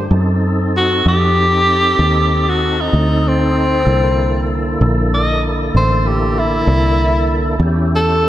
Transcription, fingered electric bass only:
0.11 1.02 F#2 medium
1.06 1.96 F2 medium
1.99 2.90 D#2 medium
2.93 3.84 D2 medium
3.87 4.77 C2 medium
4.81 5.71 A#1 medium
5.75 6.65 A1 medium
6.67 7.58 C2 medium
7.60 8.28 E2 medium

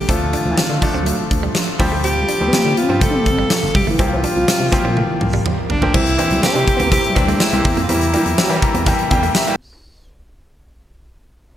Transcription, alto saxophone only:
0.00 0.12 G4 medium
0.10 1.07 F4 medium
2.05 2.80 G4 loud
2.78 3.04 F4 medium
3.02 3.75 A4 loud
3.76 3.87 G4 medium
4.00 5.42 F4 medium
5.71 5.96 D4 medium
5.95 6.45 E4 loud
6.43 6.92 G4 loud
6.92 7.18 G4 loud
7.17 7.40 D4 medium
7.41 7.80 E4 loud
7.83 7.91 F4 medium
7.90 8.87 E4 medium

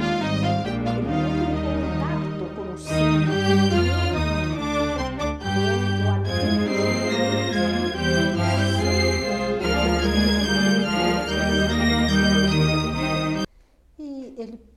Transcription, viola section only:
0.00 0.21 G#3 medium
0.00 0.20 D4 medium
0.21 0.64 G3 medium
0.21 0.63 C4 medium
0.64 1.08 G#3 medium
0.64 1.08 D4 medium
1.08 1.51 G3 medium
1.08 1.52 D#4 medium
1.53 2.64 G3 medium
1.53 2.64 D#4 medium
2.88 3.27 D#4 loud
3.30 3.73 G4 loud
3.72 4.14 F4 medium
4.14 4.57 D#4 medium
4.56 4.98 D4 loud
4.99 5.07 C4 loud
5.21 5.29 D4 medium
5.43 6.04 G4 loud
6.26 6.46 C4 medium
6.26 7.48 G#4 medium
6.47 6.68 G#3 medium
6.69 6.89 G3 loud
6.88 7.09 F3 medium
7.10 7.18 F3 medium
7.31 7.39 G3 medium
7.52 7.73 G#3 medium
7.52 7.94 F4 medium
7.73 7.81 A#3 medium
7.94 8.35 C4 medium
7.94 8.15 G4 loud
8.16 8.36 E4 medium
8.37 8.79 C4 medium
8.37 8.79 E4 medium
8.79 9.21 G#3 medium
8.79 9.01 F4 medium
9.01 9.22 G4 medium
9.22 9.61 G#3 medium
9.22 9.63 G#4 medium
9.62 9.72 G#3 medium
9.62 9.72 F4 medium
9.73 9.83 A#3 medium
9.73 9.83 D4 medium
9.83 9.94 G#3 medium
9.83 9.94 F4 medium
9.94 10.04 A#3 medium
9.94 10.04 D4 medium
10.04 10.14 G#3 medium
10.04 10.14 F4 medium
10.15 10.25 A#3 medium
10.15 10.25 D4 medium
10.24 10.35 G#3 medium
10.24 10.35 F4 medium
10.36 10.46 A#3 medium
10.36 10.46 D4 medium
10.46 10.55 G#3 medium
10.46 10.55 F4 medium
10.56 10.67 A#3 medium
10.56 10.66 D4 medium
10.65 10.76 G#3 medium
10.65 10.76 F4 medium
10.76 10.87 A#3 medium
10.76 10.87 D4 medium
10.86 10.96 G#3 medium
10.86 10.96 F4 medium
10.96 11.07 A#3 medium
10.96 11.07 D4 medium
11.07 11.18 G#3 medium
11.07 11.17 F4 medium
11.17 11.28 A#3 medium
11.17 11.28 D4 medium
11.28 11.38 G3 medium
11.28 11.38 D#4 medium
11.38 11.49 A#3 medium
11.38 11.49 G4 medium
11.49 11.59 G3 medium
11.49 11.59 D#4 medium
11.60 11.70 A#3 medium
11.60 11.70 G4 medium
11.70 11.79 G3 medium
11.70 11.79 D#4 medium
11.79 11.90 A#3 medium
11.79 11.90 G4 medium
11.89 12.00 G3 medium
11.89 12.00 D#4 medium
12.00 12.10 A#3 medium
12.00 12.10 G4 medium
12.10 12.20 G3 medium
12.10 12.20 D#4 medium
12.21 12.31 A#3 medium
12.21 12.31 G4 medium
12.31 12.42 G3 medium
12.31 12.42 D#4 medium
12.42 12.52 A#3 medium
12.42 12.52 G4 medium
12.52 12.61 G3 medium
12.52 12.62 D#4 medium
12.62 12.72 A#3 medium
12.62 12.72 G4 medium
12.72 12.83 G3 medium
12.72 12.83 D#4 medium
12.83 12.93 A#3 medium
12.83 12.93 G4 medium
12.93 13.02 C4 medium
12.93 13.02 D#4 medium
13.03 13.13 C4 medium
13.03 13.13 D#4 medium
13.14 13.23 C4 medium
13.14 13.23 D#4 medium
13.24 13.34 C4 medium
13.24 13.34 D#4 medium
13.35 13.44 C4 medium
13.35 13.44 D#4 medium

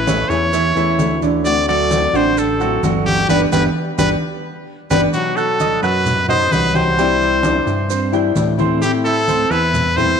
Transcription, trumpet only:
0.00 0.30 B4 medium
0.29 1.22 C#5 medium
1.45 1.67 D5 loud
1.69 2.18 D5 loud
2.16 2.40 C5 medium
2.39 2.84 A4 medium
3.06 3.28 G4 loud
3.30 3.41 B4 medium
3.52 3.63 B4 loud
3.99 4.10 B4 medium
4.91 5.02 B4 medium
5.13 5.38 F#4 medium
5.36 5.82 A4 medium
5.83 6.26 B4 medium
6.29 6.54 C5 loud
6.52 6.77 B4 loud
6.76 8.13 C5 loud
8.82 8.92 G4 medium
9.05 9.52 A4 loud
9.51 9.98 B4 loud
9.97 10.20 C5 loud

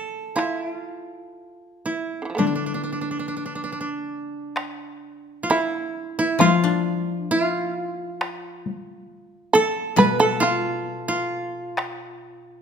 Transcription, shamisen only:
0.36 1.51 F4 medium
1.51 2.35 E4 medium
2.22 2.25 D3 soft
2.22 2.34 E3 soft
2.30 2.36 F3 soft
2.35 2.49 A3 soft
2.35 2.52 B3 soft
2.39 4.01 D4 soft
5.51 6.37 E4 medium
6.40 7.72 F4 medium
9.53 9.94 A4 loud
9.98 10.18 B4 medium
10.20 10.40 A4 loud
10.42 11.28 F4 medium

